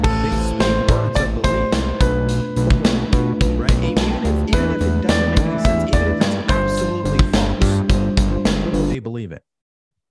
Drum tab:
CC |x---------------|----------------|----------------|----------------|
HH |--x-x-x-x-x-x-x-|x-x-x-x-x-x-x-x-|x-x-x-x-x-x-x-x-|x-x-x-x-x-x-x-o-|
SD |----o-------o---|----o-------o---|----o-------o---|----o-------o---|
BD |o-----o-o-o---o-|---o--o-o-o-----|o-----o-o-o---o-|---o--o-o-o-----|